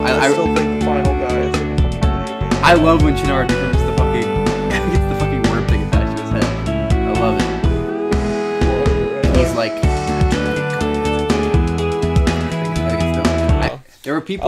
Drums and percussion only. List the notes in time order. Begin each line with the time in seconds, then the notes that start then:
0.08 closed hi-hat
0.32 closed hi-hat
0.56 cross-stick, closed hi-hat
0.81 closed hi-hat
1.05 kick, closed hi-hat
1.30 closed hi-hat
1.54 cross-stick, closed hi-hat
1.78 kick, closed hi-hat
1.92 closed hi-hat
2.03 kick, closed hi-hat
2.27 closed hi-hat
2.51 snare, closed hi-hat
2.76 closed hi-hat
3.00 kick, closed hi-hat
3.25 closed hi-hat
3.49 snare, closed hi-hat
3.73 kick, open hi-hat
3.98 kick, closed hi-hat
4.22 closed hi-hat
4.46 snare, closed hi-hat
4.71 closed hi-hat
4.95 kick, closed hi-hat
5.20 closed hi-hat
5.44 snare, closed hi-hat
5.69 kick, open hi-hat
5.93 kick, closed hi-hat
6.17 closed hi-hat
6.42 snare, closed hi-hat
6.66 closed hi-hat
6.90 kick, closed hi-hat
7.15 closed hi-hat
7.40 snare, closed hi-hat
7.64 kick, open hi-hat
8.13 kick, snare, crash
8.61 kick, snare
8.86 kick, snare
9.24 kick, snare
9.35 kick, snare, crash
9.83 kick, closed hi-hat, crash
9.97 closed hi-hat
10.07 closed hi-hat
10.21 kick, closed hi-hat
10.32 snare, closed hi-hat
10.46 closed hi-hat
10.56 closed hi-hat
10.70 closed hi-hat
10.81 closed hi-hat
10.94 closed hi-hat
11.05 closed hi-hat
11.19 closed hi-hat
11.30 snare, closed hi-hat
11.43 closed hi-hat
11.54 kick, closed hi-hat
11.68 closed hi-hat
11.78 closed hi-hat
11.92 closed hi-hat
12.02 closed hi-hat
12.16 kick, closed hi-hat
12.27 snare, closed hi-hat
12.41 closed hi-hat
12.52 closed hi-hat
12.65 closed hi-hat
12.76 closed hi-hat
12.90 closed hi-hat
13.00 closed hi-hat
13.14 closed hi-hat
13.25 snare, closed hi-hat
13.38 closed hi-hat
13.49 kick, closed hi-hat
13.63 closed hi-hat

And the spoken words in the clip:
I, I, I, still think the final guy is like a fucking video game. I love when Channard becomes the fucking gets the fucking worm thing attached to his head. I love it. It's like flying around. And he's like, and to think I hesitated. Gets like a fucking thing. I think it's dope. I- there were people.